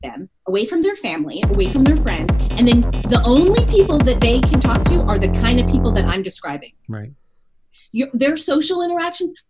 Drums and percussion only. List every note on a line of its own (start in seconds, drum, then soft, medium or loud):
1.43 kick loud
1.43 closed hi-hat medium
1.54 closed hi-hat medium
1.64 open hi-hat loud
1.75 closed hi-hat medium
1.86 kick loud
1.86 closed hi-hat medium
1.97 closed hi-hat soft
2.07 open hi-hat medium
2.18 closed hi-hat medium
2.29 kick loud
2.29 closed hi-hat medium
2.39 closed hi-hat medium
2.50 open hi-hat loud
2.61 closed hi-hat soft
2.71 kick loud
2.71 closed hi-hat medium
2.82 closed hi-hat medium
2.93 open hi-hat medium
3.04 closed hi-hat medium
3.14 kick loud
3.14 closed hi-hat medium
3.25 closed hi-hat medium
3.36 open hi-hat loud
3.47 closed hi-hat medium
3.57 kick loud
3.57 closed hi-hat medium
3.68 closed hi-hat medium
3.79 open hi-hat medium
3.89 closed hi-hat medium
4.00 kick loud
4.00 closed hi-hat medium
4.11 closed hi-hat medium
4.22 kick loud
4.22 open hi-hat loud
4.32 closed hi-hat medium
4.43 kick loud
4.43 closed hi-hat medium
4.54 kick loud
4.54 closed hi-hat medium
4.64 kick loud
4.64 open hi-hat loud
4.75 kick medium
4.75 closed hi-hat medium
4.86 kick loud